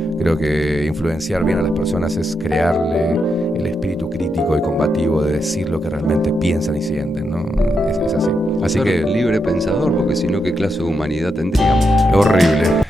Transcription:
Already playing: tine electric piano E3 A3 D4 G4 C5
1.39 tine electric piano E3 A3
1.44 tine electric piano D4 G4
1.48 tine electric piano B4
2.52 tine electric piano A4 F#5
2.70 tine electric piano G4 E5
2.94 tine electric piano F#4 D5
3.08 tine electric piano F3 A#3
3.12 tine electric piano D#4 G#4
3.17 tine electric piano B4
3.23 tine electric piano C5
4.20 tine electric piano C#4 A#4
4.38 tine electric piano G#4 F5
4.63 tine electric piano F4 C#5
4.78 tine electric piano E3 A3 D4 G4
4.83 tine electric piano C5
6.02 tine electric piano E3 A3
6.07 tine electric piano D4 G4
6.11 tine electric piano C5
7.59 tine electric piano F4 D5
7.77 tine electric piano G4 E5
8.01 tine electric piano E4 C5
8.15 tine electric piano E3 A3
8.19 tine electric piano D4 G4
8.24 tine electric piano B4
9.04 tine electric piano F#4 D5
9.46 tine electric piano E4 C#5
9.71 tine electric piano D4 B4
9.84 tine electric piano F3 A#3
9.89 tine electric piano D#4 G#4
9.93 tine electric piano C5
11.55 fingered electric bass A1, tine electric piano E3 A3 D4 G4, vibraphone G5, kick, crash, maracas
11.59 tine electric piano C5
11.81 maracas
11.98 closed hi-hat
12.21 tine electric piano E3 A3 D4 G4, vibraphone E5, muted fingered electric bass stroke, maracas
12.26 tine electric piano C5
12.40 finger snap, snare, clap, closed hi-hat, maracas
12.63 tine electric piano E3 A3 D4 G4, maracas
12.68 tine electric piano A4
12.79 vibraphone E5

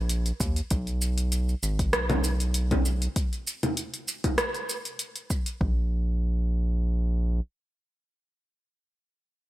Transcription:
Already playing: analog synth bass A#1
0.09 closed hi-hat, shaker
0.26 closed hi-hat, shaker
0.40 analog synth bass D#2, kick, shaker
0.56 closed hi-hat, shaker
0.70 analog synth bass B1, kick, closed hi-hat, shaker
0.87 closed hi-hat, shaker
1.02 shaker
1.18 closed hi-hat, shaker
1.32 closed hi-hat, shaker
1.49 shaker
1.63 analog synth bass G#1, shaker
1.79 kick, closed hi-hat, shaker
1.93 analog synth bass B1, cross-stick, closed hi-hat, shaker
2.10 closed hi-hat, low conga, shaker
2.24 shaker
2.40 closed hi-hat, shaker
2.54 closed hi-hat, shaker
2.71 kick, closed hi-hat, low conga, shaker
2.85 shaker
3.02 closed hi-hat, shaker
3.16 kick, closed hi-hat, shaker
3.33 closed hi-hat, shaker
3.47 shaker
3.63 closed hi-hat, low conga, shaker
3.77 closed hi-hat, shaker
3.94 closed hi-hat, shaker
4.08 shaker
4.24 kick, closed hi-hat, low conga, shaker
4.38 cross-stick, closed hi-hat, shaker
4.54 closed hi-hat, shaker
4.69 shaker
4.85 closed hi-hat, shaker
4.99 closed hi-hat, shaker
5.16 closed hi-hat, shaker
5.30 kick, shaker
5.46 closed hi-hat, shaker
5.61 analog synth bass A#1, kick

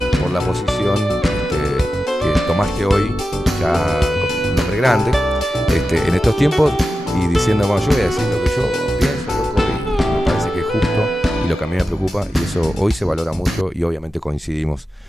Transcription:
Already playing: tine electric piano B3 D4 F#4 A4, alto saxophone B4
0.13 analog synth bass D2, kick, snare, clap
0.27 closed hi-hat
0.39 analog synth bass A#1, tine electric piano B3 D4 F#4 A4, closed hi-hat
0.55 closed hi-hat
0.68 analog synth bass B1, tine electric piano B3 D4 F#4 A4, alto saxophone D5, kick, closed hi-hat
0.82 closed hi-hat
0.96 alto saxophone D5, closed hi-hat
1.09 analog synth bass B1, tine electric piano B3 D4 F#4 A4, closed hi-hat
1.23 analog synth bass A1, alto saxophone B4, kick, snare, clap
1.51 analog synth bass B1, tine electric piano B3 D4 F#4 A4, alto saxophone A4, closed hi-hat
1.65 closed hi-hat
1.79 alto saxophone B4, kick, closed hi-hat
1.93 analog synth bass F#1, closed hi-hat
2.06 tine electric piano B3 D4 F#4 A4, alto saxophone C5, closed hi-hat
2.21 analog synth bass A1, alto saxophone D5, closed hi-hat
2.35 kick, snare, clap
2.49 closed hi-hat
2.62 analog synth bass F#1, tine electric piano B3 D4 F#4 A4, open hi-hat
2.77 closed hi-hat
2.90 analog synth bass G1, tine electric piano B3 D4 F#4 A4, alto saxophone A4, kick, closed hi-hat
3.19 alto saxophone G4, closed hi-hat, tambourine
3.32 analog synth bass F#1, tine electric piano B3 D4 F#4 A4, closed hi-hat
3.46 analog synth bass G1, alto saxophone F#4, kick, snare, clap, tambourine
3.73 analog synth bass F#1, tine electric piano B3 D4 F#4 A4, alto saxophone B4, closed hi-hat, tambourine
3.88 closed hi-hat
4.02 kick, closed hi-hat, tambourine
4.16 analog synth bass F#1
4.29 tine electric piano B3 D4 F#4 A4, closed hi-hat, tambourine
4.44 analog synth bass G1, closed hi-hat
4.57 analog synth bass A1, kick, snare, clap, tambourine
4.71 closed hi-hat
4.85 analog synth bass C2, tine electric piano D4 E4 G4 A4, closed hi-hat, tambourine
4.99 closed hi-hat
5.13 analog synth bass C2, alto saxophone D5, kick, closed hi-hat, tambourine
5.41 alto saxophone D5, closed hi-hat, tambourine
5.54 analog synth bass B1, tine electric piano D4 E4 G4 A4, closed hi-hat
5.68 analog synth bass C2, alto saxophone B4, kick, snare, clap, tambourine
5.95 analog synth bass A1, tine electric piano D4 D#4 G4 A4, alto saxophone A4, closed hi-hat, tambourine
6.02 tine electric piano E4
6.10 closed hi-hat
6.24 alto saxophone G4, kick, closed hi-hat, tambourine
6.38 analog synth bass B1
6.51 tine electric piano D4 E4 G4 A4, alto saxophone F#4, closed hi-hat, tambourine
6.66 analog synth bass C2, alto saxophone G4, closed hi-hat
6.79 kick, snare, clap, tambourine
7.06 analog synth bass A#1, tine electric piano D4 E4 G4 A4, closed hi-hat, tambourine
7.21 closed hi-hat
7.34 analog synth bass B1, tine electric piano B3 D4 F#4 A4, alto saxophone A4, kick, closed hi-hat, tambourine
7.49 closed hi-hat
7.63 alto saxophone G4, closed hi-hat, tambourine
7.76 analog synth bass A1, tine electric piano B3 D4 F#4 A4, closed hi-hat
7.90 analog synth bass B1, alto saxophone F#4, kick, snare, clap, tambourine
8.18 analog synth bass A1, tine electric piano B3 D4 F#4 B4, alto saxophone B4, closed hi-hat, tambourine
8.32 closed hi-hat
8.46 kick, closed hi-hat, tambourine
8.60 analog synth bass A1, closed hi-hat
8.73 tine electric piano B3 D4 F#4 B4, closed hi-hat, tambourine
8.88 analog synth bass B1, closed hi-hat
9.01 analog synth bass D2, kick, snare, clap, tambourine
9.16 closed hi-hat
9.28 analog synth bass G#1, tine electric piano B3 D4 F#4 A4, closed hi-hat, tambourine
9.44 closed hi-hat
9.56 analog synth bass A1, tine electric piano B3 D4 E4 G4, alto saxophone A4, kick, snare, crash
9.86 alto saxophone G4
9.98 analog synth bass A1, tine electric piano B3 D4 E4 G4, kick, snare
10.26 analog synth bass A1, tine electric piano B3 D4 E4 G4, kick, snare
10.42 alto saxophone A4
10.70 alto saxophone B4
10.82 analog synth bass A1, tine electric piano B3 D4 E4, kick, snare
11.23 analog synth bass A1, tine electric piano B3 D4 E4, kick, snare, crash
11.80 analog synth bass G1, kick, closed hi-hat, tambourine
12.08 closed hi-hat, tambourine
12.21 analog synth bass F#1, closed hi-hat
12.35 analog synth bass G1, kick, snare, clap, tambourine
12.63 analog synth bass F#1, closed hi-hat, tambourine
12.76 closed hi-hat
12.90 kick, closed hi-hat, tambourine
13.04 analog synth bass F#1
13.18 closed hi-hat, tambourine
13.32 analog synth bass G1, closed hi-hat
13.45 analog synth bass A1, kick, snare, clap, tambourine

